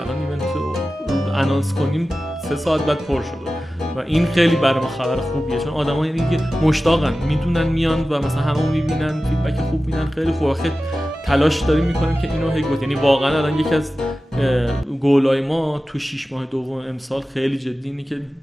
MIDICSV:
0, 0, Header, 1, 5, 480
1, 0, Start_track
1, 0, Key_signature, 1, "minor"
1, 0, Tempo, 339751
1, 82, Time_signature, 3, 2, 24, 8
1, 20956, End_track
2, 0, Start_track
2, 0, Title_t, "Steel-string acoustic guitar"
2, 0, Program_c, 0, 25
2, 601, Note_on_c, 0, 72, 88
2, 1028, Note_off_c, 0, 72, 0
2, 1068, Note_on_c, 0, 75, 104
2, 1529, Note_off_c, 0, 75, 0
2, 1534, Note_on_c, 0, 74, 99
2, 2010, Note_off_c, 0, 74, 0
2, 2016, Note_on_c, 0, 71, 73
2, 2725, Note_off_c, 0, 71, 0
2, 2980, Note_on_c, 0, 76, 92
2, 3417, Note_off_c, 0, 76, 0
2, 3437, Note_on_c, 0, 74, 87
2, 3743, Note_off_c, 0, 74, 0
2, 3743, Note_on_c, 0, 71, 77
2, 3926, Note_off_c, 0, 71, 0
2, 3930, Note_on_c, 0, 69, 74
2, 4225, Note_off_c, 0, 69, 0
2, 4229, Note_on_c, 0, 71, 74
2, 5125, Note_off_c, 0, 71, 0
2, 5855, Note_on_c, 0, 74, 93
2, 6120, Note_off_c, 0, 74, 0
2, 6148, Note_on_c, 0, 74, 90
2, 6318, Note_off_c, 0, 74, 0
2, 6352, Note_on_c, 0, 72, 88
2, 6818, Note_on_c, 0, 67, 77
2, 6833, Note_off_c, 0, 72, 0
2, 7117, Note_off_c, 0, 67, 0
2, 7117, Note_on_c, 0, 70, 79
2, 8068, Note_off_c, 0, 70, 0
2, 8734, Note_on_c, 0, 76, 90
2, 9002, Note_off_c, 0, 76, 0
2, 9019, Note_on_c, 0, 76, 89
2, 9201, Note_off_c, 0, 76, 0
2, 9206, Note_on_c, 0, 74, 87
2, 9654, Note_off_c, 0, 74, 0
2, 9673, Note_on_c, 0, 69, 82
2, 9753, Note_off_c, 0, 69, 0
2, 9966, Note_on_c, 0, 71, 76
2, 10878, Note_off_c, 0, 71, 0
2, 11620, Note_on_c, 0, 76, 82
2, 12072, Note_off_c, 0, 76, 0
2, 12078, Note_on_c, 0, 74, 81
2, 12549, Note_off_c, 0, 74, 0
2, 12554, Note_on_c, 0, 78, 98
2, 12635, Note_off_c, 0, 78, 0
2, 12841, Note_on_c, 0, 76, 82
2, 13756, Note_off_c, 0, 76, 0
2, 20956, End_track
3, 0, Start_track
3, 0, Title_t, "Violin"
3, 0, Program_c, 1, 40
3, 61, Note_on_c, 1, 65, 95
3, 456, Note_off_c, 1, 65, 0
3, 14962, Note_on_c, 1, 76, 74
3, 15245, Note_on_c, 1, 73, 85
3, 15266, Note_off_c, 1, 76, 0
3, 15488, Note_on_c, 1, 74, 80
3, 15509, Note_off_c, 1, 73, 0
3, 15743, Note_on_c, 1, 76, 87
3, 15764, Note_off_c, 1, 74, 0
3, 15918, Note_on_c, 1, 78, 84
3, 15939, Note_off_c, 1, 76, 0
3, 16216, Note_off_c, 1, 78, 0
3, 16233, Note_on_c, 1, 71, 53
3, 16420, Note_on_c, 1, 74, 82
3, 16441, Note_off_c, 1, 71, 0
3, 16703, Note_on_c, 1, 78, 92
3, 16724, Note_off_c, 1, 74, 0
3, 16883, Note_on_c, 1, 80, 93
3, 16904, Note_off_c, 1, 78, 0
3, 17175, Note_on_c, 1, 77, 85
3, 17196, Note_off_c, 1, 80, 0
3, 17358, Note_on_c, 1, 76, 77
3, 17379, Note_off_c, 1, 77, 0
3, 17484, Note_on_c, 1, 72, 76
3, 17505, Note_off_c, 1, 76, 0
3, 17668, Note_on_c, 1, 69, 75
3, 17689, Note_off_c, 1, 72, 0
3, 17841, Note_on_c, 1, 64, 70
3, 17862, Note_off_c, 1, 69, 0
3, 18125, Note_on_c, 1, 66, 78
3, 18147, Note_off_c, 1, 64, 0
3, 18286, Note_on_c, 1, 67, 80
3, 18308, Note_off_c, 1, 66, 0
3, 18586, Note_off_c, 1, 67, 0
3, 18595, Note_on_c, 1, 66, 77
3, 18782, Note_on_c, 1, 68, 81
3, 18803, Note_off_c, 1, 66, 0
3, 19079, Note_off_c, 1, 68, 0
3, 19088, Note_on_c, 1, 64, 85
3, 19204, Note_off_c, 1, 64, 0
3, 20956, End_track
4, 0, Start_track
4, 0, Title_t, "Steel-string acoustic guitar"
4, 0, Program_c, 2, 25
4, 78, Note_on_c, 2, 53, 58
4, 94, Note_on_c, 2, 60, 64
4, 94, Note_on_c, 2, 63, 71
4, 101, Note_on_c, 2, 68, 70
4, 371, Note_off_c, 2, 53, 0
4, 379, Note_off_c, 2, 60, 0
4, 379, Note_off_c, 2, 63, 0
4, 383, Note_off_c, 2, 68, 0
4, 555, Note_on_c, 2, 53, 82
4, 565, Note_on_c, 2, 60, 81
4, 568, Note_on_c, 2, 63, 98
4, 574, Note_on_c, 2, 68, 85
4, 712, Note_off_c, 2, 53, 0
4, 718, Note_off_c, 2, 60, 0
4, 719, Note_off_c, 2, 63, 0
4, 722, Note_off_c, 2, 68, 0
4, 1046, Note_on_c, 2, 53, 91
4, 1049, Note_on_c, 2, 60, 92
4, 1052, Note_on_c, 2, 63, 96
4, 1064, Note_on_c, 2, 68, 100
4, 1198, Note_off_c, 2, 53, 0
4, 1199, Note_off_c, 2, 60, 0
4, 1201, Note_off_c, 2, 63, 0
4, 1207, Note_off_c, 2, 68, 0
4, 1519, Note_on_c, 2, 50, 61
4, 1529, Note_on_c, 2, 53, 72
4, 1531, Note_on_c, 2, 62, 72
4, 1532, Note_on_c, 2, 59, 70
4, 1540, Note_on_c, 2, 67, 69
4, 1811, Note_off_c, 2, 50, 0
4, 1816, Note_off_c, 2, 53, 0
4, 1817, Note_off_c, 2, 59, 0
4, 1817, Note_off_c, 2, 62, 0
4, 1821, Note_off_c, 2, 67, 0
4, 2011, Note_on_c, 2, 50, 74
4, 2016, Note_on_c, 2, 53, 79
4, 2020, Note_on_c, 2, 62, 86
4, 2024, Note_on_c, 2, 59, 79
4, 2029, Note_on_c, 2, 67, 93
4, 2160, Note_off_c, 2, 50, 0
4, 2162, Note_off_c, 2, 53, 0
4, 2164, Note_off_c, 2, 62, 0
4, 2166, Note_off_c, 2, 59, 0
4, 2169, Note_off_c, 2, 67, 0
4, 2478, Note_on_c, 2, 50, 80
4, 2489, Note_on_c, 2, 53, 83
4, 2495, Note_on_c, 2, 67, 94
4, 2496, Note_on_c, 2, 59, 88
4, 2497, Note_on_c, 2, 62, 86
4, 2633, Note_off_c, 2, 50, 0
4, 2639, Note_off_c, 2, 53, 0
4, 2642, Note_off_c, 2, 59, 0
4, 2642, Note_off_c, 2, 67, 0
4, 2643, Note_off_c, 2, 62, 0
4, 2965, Note_on_c, 2, 52, 63
4, 2969, Note_on_c, 2, 59, 62
4, 2974, Note_on_c, 2, 62, 61
4, 2977, Note_on_c, 2, 67, 68
4, 3254, Note_off_c, 2, 52, 0
4, 3256, Note_off_c, 2, 59, 0
4, 3258, Note_off_c, 2, 62, 0
4, 3260, Note_off_c, 2, 67, 0
4, 3445, Note_on_c, 2, 52, 75
4, 3461, Note_on_c, 2, 59, 70
4, 3465, Note_on_c, 2, 62, 76
4, 3470, Note_on_c, 2, 67, 81
4, 3597, Note_off_c, 2, 52, 0
4, 3605, Note_off_c, 2, 59, 0
4, 3607, Note_off_c, 2, 62, 0
4, 3609, Note_off_c, 2, 67, 0
4, 3926, Note_on_c, 2, 52, 79
4, 3932, Note_on_c, 2, 59, 79
4, 3941, Note_on_c, 2, 62, 87
4, 3943, Note_on_c, 2, 67, 85
4, 4078, Note_off_c, 2, 52, 0
4, 4080, Note_off_c, 2, 59, 0
4, 4085, Note_off_c, 2, 62, 0
4, 4086, Note_off_c, 2, 67, 0
4, 4409, Note_on_c, 2, 52, 61
4, 4414, Note_on_c, 2, 59, 60
4, 4421, Note_on_c, 2, 62, 61
4, 4427, Note_on_c, 2, 68, 68
4, 4697, Note_off_c, 2, 52, 0
4, 4699, Note_off_c, 2, 59, 0
4, 4703, Note_off_c, 2, 62, 0
4, 4705, Note_off_c, 2, 68, 0
4, 4887, Note_on_c, 2, 52, 75
4, 4895, Note_on_c, 2, 59, 83
4, 4899, Note_on_c, 2, 62, 78
4, 4900, Note_on_c, 2, 68, 86
4, 5039, Note_off_c, 2, 52, 0
4, 5043, Note_off_c, 2, 59, 0
4, 5045, Note_off_c, 2, 62, 0
4, 5045, Note_off_c, 2, 68, 0
4, 5360, Note_on_c, 2, 52, 75
4, 5370, Note_on_c, 2, 59, 82
4, 5378, Note_on_c, 2, 62, 89
4, 5387, Note_on_c, 2, 68, 92
4, 5516, Note_off_c, 2, 52, 0
4, 5521, Note_off_c, 2, 59, 0
4, 5525, Note_off_c, 2, 62, 0
4, 5529, Note_off_c, 2, 68, 0
4, 5834, Note_on_c, 2, 52, 64
4, 5840, Note_on_c, 2, 55, 60
4, 5844, Note_on_c, 2, 60, 62
4, 5855, Note_on_c, 2, 69, 66
4, 5859, Note_on_c, 2, 64, 63
4, 6130, Note_off_c, 2, 52, 0
4, 6134, Note_off_c, 2, 55, 0
4, 6135, Note_off_c, 2, 60, 0
4, 6141, Note_off_c, 2, 69, 0
4, 6143, Note_off_c, 2, 64, 0
4, 6307, Note_on_c, 2, 52, 85
4, 6315, Note_on_c, 2, 55, 86
4, 6315, Note_on_c, 2, 60, 83
4, 6323, Note_on_c, 2, 64, 82
4, 6333, Note_on_c, 2, 69, 93
4, 6470, Note_off_c, 2, 52, 0
4, 6474, Note_off_c, 2, 55, 0
4, 6474, Note_off_c, 2, 60, 0
4, 6478, Note_off_c, 2, 64, 0
4, 6483, Note_off_c, 2, 69, 0
4, 6803, Note_on_c, 2, 52, 83
4, 6809, Note_on_c, 2, 55, 78
4, 6817, Note_on_c, 2, 60, 83
4, 6818, Note_on_c, 2, 64, 88
4, 6820, Note_on_c, 2, 69, 78
4, 6958, Note_off_c, 2, 52, 0
4, 6961, Note_off_c, 2, 55, 0
4, 6966, Note_off_c, 2, 60, 0
4, 6966, Note_off_c, 2, 64, 0
4, 6967, Note_off_c, 2, 69, 0
4, 7287, Note_on_c, 2, 49, 64
4, 7294, Note_on_c, 2, 58, 61
4, 7297, Note_on_c, 2, 52, 58
4, 7297, Note_on_c, 2, 61, 69
4, 7308, Note_on_c, 2, 66, 65
4, 7578, Note_off_c, 2, 49, 0
4, 7581, Note_off_c, 2, 58, 0
4, 7583, Note_off_c, 2, 52, 0
4, 7583, Note_off_c, 2, 61, 0
4, 7589, Note_off_c, 2, 66, 0
4, 7765, Note_on_c, 2, 49, 73
4, 7774, Note_on_c, 2, 52, 75
4, 7777, Note_on_c, 2, 58, 78
4, 7784, Note_on_c, 2, 66, 89
4, 7786, Note_on_c, 2, 61, 87
4, 7920, Note_off_c, 2, 49, 0
4, 7925, Note_off_c, 2, 52, 0
4, 7926, Note_off_c, 2, 58, 0
4, 7930, Note_off_c, 2, 66, 0
4, 7931, Note_off_c, 2, 61, 0
4, 8247, Note_on_c, 2, 49, 79
4, 8250, Note_on_c, 2, 52, 78
4, 8258, Note_on_c, 2, 58, 84
4, 8266, Note_on_c, 2, 61, 82
4, 8267, Note_on_c, 2, 66, 85
4, 8402, Note_off_c, 2, 49, 0
4, 8403, Note_off_c, 2, 52, 0
4, 8407, Note_off_c, 2, 58, 0
4, 8411, Note_off_c, 2, 61, 0
4, 8412, Note_off_c, 2, 66, 0
4, 8727, Note_on_c, 2, 47, 57
4, 8741, Note_on_c, 2, 54, 65
4, 8748, Note_on_c, 2, 57, 63
4, 8751, Note_on_c, 2, 62, 66
4, 8756, Note_on_c, 2, 66, 68
4, 9019, Note_off_c, 2, 47, 0
4, 9027, Note_off_c, 2, 54, 0
4, 9030, Note_off_c, 2, 57, 0
4, 9031, Note_off_c, 2, 62, 0
4, 9034, Note_off_c, 2, 66, 0
4, 9219, Note_on_c, 2, 47, 76
4, 9219, Note_on_c, 2, 54, 80
4, 9225, Note_on_c, 2, 57, 80
4, 9230, Note_on_c, 2, 62, 78
4, 9236, Note_on_c, 2, 66, 84
4, 9368, Note_off_c, 2, 47, 0
4, 9368, Note_off_c, 2, 54, 0
4, 9371, Note_off_c, 2, 57, 0
4, 9374, Note_off_c, 2, 62, 0
4, 9377, Note_off_c, 2, 66, 0
4, 9686, Note_on_c, 2, 54, 75
4, 9688, Note_on_c, 2, 47, 82
4, 9699, Note_on_c, 2, 57, 79
4, 9701, Note_on_c, 2, 66, 80
4, 9703, Note_on_c, 2, 62, 90
4, 9842, Note_off_c, 2, 54, 0
4, 9843, Note_off_c, 2, 47, 0
4, 9849, Note_off_c, 2, 57, 0
4, 9850, Note_off_c, 2, 66, 0
4, 9851, Note_off_c, 2, 62, 0
4, 10183, Note_on_c, 2, 53, 60
4, 10187, Note_on_c, 2, 60, 65
4, 10192, Note_on_c, 2, 63, 65
4, 10202, Note_on_c, 2, 69, 77
4, 10468, Note_off_c, 2, 53, 0
4, 10470, Note_off_c, 2, 60, 0
4, 10473, Note_off_c, 2, 63, 0
4, 10478, Note_off_c, 2, 69, 0
4, 10659, Note_on_c, 2, 53, 82
4, 10670, Note_on_c, 2, 60, 84
4, 10679, Note_on_c, 2, 63, 76
4, 10679, Note_on_c, 2, 69, 83
4, 10810, Note_off_c, 2, 53, 0
4, 10815, Note_off_c, 2, 60, 0
4, 10820, Note_off_c, 2, 63, 0
4, 10820, Note_off_c, 2, 69, 0
4, 11141, Note_on_c, 2, 53, 77
4, 11154, Note_on_c, 2, 60, 83
4, 11155, Note_on_c, 2, 63, 88
4, 11159, Note_on_c, 2, 69, 89
4, 11291, Note_off_c, 2, 53, 0
4, 11297, Note_off_c, 2, 60, 0
4, 11298, Note_off_c, 2, 63, 0
4, 11300, Note_off_c, 2, 69, 0
4, 11620, Note_on_c, 2, 52, 63
4, 11628, Note_on_c, 2, 59, 63
4, 11634, Note_on_c, 2, 62, 70
4, 11641, Note_on_c, 2, 67, 61
4, 11907, Note_off_c, 2, 52, 0
4, 11912, Note_off_c, 2, 59, 0
4, 11914, Note_off_c, 2, 62, 0
4, 11918, Note_off_c, 2, 67, 0
4, 12109, Note_on_c, 2, 52, 76
4, 12111, Note_on_c, 2, 59, 83
4, 12118, Note_on_c, 2, 62, 87
4, 12125, Note_on_c, 2, 67, 82
4, 12255, Note_off_c, 2, 52, 0
4, 12256, Note_off_c, 2, 59, 0
4, 12260, Note_off_c, 2, 62, 0
4, 12263, Note_off_c, 2, 67, 0
4, 12579, Note_on_c, 2, 52, 81
4, 12585, Note_on_c, 2, 59, 85
4, 12594, Note_on_c, 2, 62, 89
4, 12600, Note_on_c, 2, 67, 84
4, 12730, Note_off_c, 2, 52, 0
4, 12733, Note_off_c, 2, 59, 0
4, 12738, Note_off_c, 2, 62, 0
4, 12741, Note_off_c, 2, 67, 0
4, 13049, Note_on_c, 2, 52, 60
4, 13056, Note_on_c, 2, 59, 72
4, 13059, Note_on_c, 2, 62, 65
4, 13068, Note_on_c, 2, 67, 66
4, 13342, Note_off_c, 2, 52, 0
4, 13346, Note_off_c, 2, 59, 0
4, 13347, Note_off_c, 2, 62, 0
4, 13352, Note_off_c, 2, 67, 0
4, 13521, Note_on_c, 2, 52, 76
4, 13529, Note_on_c, 2, 59, 79
4, 13533, Note_on_c, 2, 62, 83
4, 13543, Note_on_c, 2, 67, 78
4, 13681, Note_off_c, 2, 52, 0
4, 13685, Note_off_c, 2, 59, 0
4, 13687, Note_off_c, 2, 62, 0
4, 13692, Note_off_c, 2, 67, 0
4, 14006, Note_on_c, 2, 52, 71
4, 14015, Note_on_c, 2, 59, 80
4, 14020, Note_on_c, 2, 67, 85
4, 14021, Note_on_c, 2, 62, 85
4, 14164, Note_off_c, 2, 52, 0
4, 14169, Note_off_c, 2, 59, 0
4, 14171, Note_off_c, 2, 67, 0
4, 14172, Note_off_c, 2, 62, 0
4, 14480, Note_on_c, 2, 52, 63
4, 14489, Note_on_c, 2, 59, 61
4, 14493, Note_on_c, 2, 62, 66
4, 14496, Note_on_c, 2, 67, 61
4, 14778, Note_off_c, 2, 52, 0
4, 14782, Note_off_c, 2, 59, 0
4, 14784, Note_off_c, 2, 62, 0
4, 14786, Note_off_c, 2, 67, 0
4, 14950, Note_on_c, 2, 52, 77
4, 14957, Note_on_c, 2, 59, 85
4, 14965, Note_on_c, 2, 62, 83
4, 14974, Note_on_c, 2, 67, 88
4, 15116, Note_off_c, 2, 52, 0
4, 15119, Note_off_c, 2, 59, 0
4, 15123, Note_off_c, 2, 62, 0
4, 15128, Note_off_c, 2, 67, 0
4, 15430, Note_on_c, 2, 52, 77
4, 15438, Note_on_c, 2, 59, 76
4, 15447, Note_on_c, 2, 62, 84
4, 15449, Note_on_c, 2, 67, 83
4, 15596, Note_off_c, 2, 52, 0
4, 15600, Note_off_c, 2, 59, 0
4, 15604, Note_off_c, 2, 62, 0
4, 15605, Note_off_c, 2, 67, 0
4, 15928, Note_on_c, 2, 52, 61
4, 15937, Note_on_c, 2, 59, 62
4, 15937, Note_on_c, 2, 62, 60
4, 15943, Note_on_c, 2, 68, 65
4, 16222, Note_off_c, 2, 52, 0
4, 16226, Note_off_c, 2, 59, 0
4, 16226, Note_off_c, 2, 62, 0
4, 16229, Note_off_c, 2, 68, 0
4, 16398, Note_on_c, 2, 52, 73
4, 16405, Note_on_c, 2, 59, 79
4, 16412, Note_on_c, 2, 62, 91
4, 16414, Note_on_c, 2, 68, 81
4, 16560, Note_off_c, 2, 52, 0
4, 16563, Note_off_c, 2, 59, 0
4, 16566, Note_off_c, 2, 62, 0
4, 16567, Note_off_c, 2, 68, 0
4, 16874, Note_on_c, 2, 52, 83
4, 16886, Note_on_c, 2, 59, 92
4, 16891, Note_on_c, 2, 62, 81
4, 16902, Note_on_c, 2, 68, 89
4, 17037, Note_off_c, 2, 52, 0
4, 17043, Note_off_c, 2, 59, 0
4, 17046, Note_off_c, 2, 62, 0
4, 17051, Note_off_c, 2, 68, 0
4, 17371, Note_on_c, 2, 52, 66
4, 17374, Note_on_c, 2, 55, 65
4, 17378, Note_on_c, 2, 64, 64
4, 17383, Note_on_c, 2, 60, 75
4, 17387, Note_on_c, 2, 69, 69
4, 17662, Note_off_c, 2, 52, 0
4, 17664, Note_off_c, 2, 55, 0
4, 17665, Note_off_c, 2, 64, 0
4, 17668, Note_off_c, 2, 60, 0
4, 17670, Note_off_c, 2, 69, 0
4, 17836, Note_on_c, 2, 52, 88
4, 17842, Note_on_c, 2, 55, 76
4, 17844, Note_on_c, 2, 60, 83
4, 17858, Note_on_c, 2, 64, 89
4, 17859, Note_on_c, 2, 69, 91
4, 17997, Note_off_c, 2, 52, 0
4, 18000, Note_off_c, 2, 55, 0
4, 18002, Note_off_c, 2, 60, 0
4, 18009, Note_off_c, 2, 64, 0
4, 18009, Note_off_c, 2, 69, 0
4, 18303, Note_on_c, 2, 52, 83
4, 18305, Note_on_c, 2, 55, 84
4, 18314, Note_on_c, 2, 64, 87
4, 18317, Note_on_c, 2, 60, 82
4, 18323, Note_on_c, 2, 69, 88
4, 18471, Note_off_c, 2, 52, 0
4, 18472, Note_off_c, 2, 55, 0
4, 18476, Note_off_c, 2, 64, 0
4, 18478, Note_off_c, 2, 60, 0
4, 18481, Note_off_c, 2, 69, 0
4, 18784, Note_on_c, 2, 49, 65
4, 18791, Note_on_c, 2, 52, 68
4, 18796, Note_on_c, 2, 58, 67
4, 18800, Note_on_c, 2, 61, 68
4, 18808, Note_on_c, 2, 66, 72
4, 19087, Note_off_c, 2, 49, 0
4, 19091, Note_off_c, 2, 52, 0
4, 19093, Note_off_c, 2, 58, 0
4, 19095, Note_off_c, 2, 61, 0
4, 19099, Note_off_c, 2, 66, 0
4, 19272, Note_on_c, 2, 49, 78
4, 19276, Note_on_c, 2, 52, 82
4, 19281, Note_on_c, 2, 58, 84
4, 19288, Note_on_c, 2, 61, 88
4, 19293, Note_on_c, 2, 66, 89
4, 19434, Note_off_c, 2, 49, 0
4, 19436, Note_off_c, 2, 52, 0
4, 19439, Note_off_c, 2, 58, 0
4, 19442, Note_off_c, 2, 61, 0
4, 19445, Note_off_c, 2, 66, 0
4, 19753, Note_on_c, 2, 49, 83
4, 19759, Note_on_c, 2, 52, 90
4, 19759, Note_on_c, 2, 58, 83
4, 19768, Note_on_c, 2, 61, 94
4, 19769, Note_on_c, 2, 66, 79
4, 19914, Note_off_c, 2, 49, 0
4, 19917, Note_off_c, 2, 52, 0
4, 19917, Note_off_c, 2, 58, 0
4, 19921, Note_off_c, 2, 61, 0
4, 19922, Note_off_c, 2, 66, 0
4, 20229, Note_on_c, 2, 47, 66
4, 20240, Note_on_c, 2, 54, 64
4, 20241, Note_on_c, 2, 57, 71
4, 20249, Note_on_c, 2, 62, 65
4, 20251, Note_on_c, 2, 66, 69
4, 20528, Note_off_c, 2, 47, 0
4, 20533, Note_off_c, 2, 54, 0
4, 20534, Note_off_c, 2, 57, 0
4, 20538, Note_off_c, 2, 62, 0
4, 20539, Note_off_c, 2, 66, 0
4, 20726, Note_on_c, 2, 47, 79
4, 20730, Note_on_c, 2, 54, 75
4, 20735, Note_on_c, 2, 57, 81
4, 20741, Note_on_c, 2, 62, 89
4, 20745, Note_on_c, 2, 66, 88
4, 20879, Note_off_c, 2, 47, 0
4, 20881, Note_off_c, 2, 54, 0
4, 20884, Note_off_c, 2, 57, 0
4, 20887, Note_off_c, 2, 62, 0
4, 20889, Note_off_c, 2, 66, 0
4, 20956, End_track
5, 0, Start_track
5, 0, Title_t, "Upright bass"
5, 0, Program_c, 3, 32
5, 63, Note_on_c, 3, 41, 81
5, 1221, Note_off_c, 3, 41, 0
5, 1506, Note_on_c, 3, 43, 83
5, 2663, Note_off_c, 3, 43, 0
5, 2963, Note_on_c, 3, 40, 78
5, 4114, Note_off_c, 3, 40, 0
5, 4396, Note_on_c, 3, 40, 79
5, 5552, Note_off_c, 3, 40, 0
5, 5807, Note_on_c, 3, 33, 81
5, 6975, Note_off_c, 3, 33, 0
5, 7269, Note_on_c, 3, 30, 77
5, 8429, Note_off_c, 3, 30, 0
5, 8711, Note_on_c, 3, 35, 77
5, 9103, Note_off_c, 3, 35, 0
5, 9205, Note_on_c, 3, 31, 79
5, 9615, Note_off_c, 3, 31, 0
5, 9672, Note_on_c, 3, 30, 78
5, 10088, Note_off_c, 3, 30, 0
5, 10165, Note_on_c, 3, 29, 82
5, 11320, Note_off_c, 3, 29, 0
5, 11600, Note_on_c, 3, 28, 84
5, 12757, Note_off_c, 3, 28, 0
5, 13029, Note_on_c, 3, 35, 78
5, 14190, Note_off_c, 3, 35, 0
5, 14461, Note_on_c, 3, 40, 83
5, 15626, Note_off_c, 3, 40, 0
5, 15919, Note_on_c, 3, 40, 85
5, 16308, Note_off_c, 3, 40, 0
5, 16395, Note_on_c, 3, 36, 76
5, 16810, Note_off_c, 3, 36, 0
5, 16872, Note_on_c, 3, 35, 81
5, 17288, Note_off_c, 3, 35, 0
5, 17338, Note_on_c, 3, 33, 81
5, 18501, Note_off_c, 3, 33, 0
5, 18778, Note_on_c, 3, 30, 83
5, 19940, Note_off_c, 3, 30, 0
5, 20228, Note_on_c, 3, 35, 90
5, 20956, Note_off_c, 3, 35, 0
5, 20956, End_track
0, 0, End_of_file